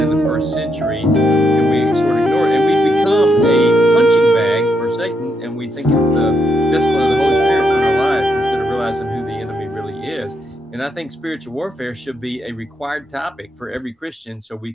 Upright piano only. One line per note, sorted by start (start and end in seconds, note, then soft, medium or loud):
0.00 1.08 D#2 soft
0.00 1.05 D#3 soft
0.00 1.09 E3 soft
0.00 1.08 C#4 soft
0.00 1.09 G4 medium
0.00 0.49 A#4 soft
0.25 0.73 C#5 soft
0.53 0.87 D#5 soft
0.81 1.20 E5 medium
1.03 3.36 G#2 medium
1.03 3.38 D#3 soft
1.09 3.39 A#3 soft
1.09 3.39 C4 soft
1.14 3.42 G5 medium
3.37 5.90 A#2 soft
3.37 5.90 F3 soft
3.37 5.89 C4 soft
3.37 5.92 D4 soft
3.42 5.92 G#4 soft
5.85 10.36 D#2 medium
5.85 10.39 D#3 medium
5.91 10.42 C4 medium
5.91 10.45 F4 medium
5.96 10.48 G4 medium
7.25 11.72 A#4 soft
7.32 11.79 D5 soft
7.40 11.87 F5 soft
7.49 11.97 A#5 soft
7.60 12.07 D6 soft
7.70 12.18 F6 soft
7.82 12.30 A#6 soft